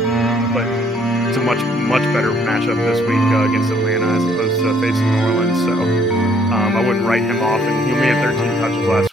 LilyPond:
<<
  \new Staff \with { instrumentName = "Vibraphone" } { \time 5/4 \key g \minor \tempo 4 = 99 bes4 g'8 bes8 g'8 d'4 g'8 d'8 bes'8 | c'4 a'8 c'8 a'8 c'4 f'8 c'8 a'8 | bes4 g'8 bes8 g'8 d'4 g'8 d'8 bes'8 | }
  \new Staff \with { instrumentName = "Ambient pad" } { \time 5/4 \key g \minor << { f'1~ f'4~ | f'1~ f'4 | <g bes'>1~ <g bes'>4 | } \\ { <g bes>1~ <g bes>4 | <c' d'>1~ <c' d'>4 | a''1~ a''4 | } >> }
  \new Staff \with { instrumentName = "Cello" } { \clef bass \time 5/4 \key g \minor bes,8. bes,8 r16 bes,8. d8 r16 d8. bes,8 r16 bes,8 | a,8. a,8 r16 f8. a,8 r16 a,8. f8 r16 a,8 | g,8. g8 r16 bes,8. d8 r16 d8. bes,8 r16 g,8 | }
>>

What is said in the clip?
but it's a much much better matchup this week uh, against Atlanta as opposed to facing New Orleans. So um, I wouldn't write him off. And he only had 13 touches last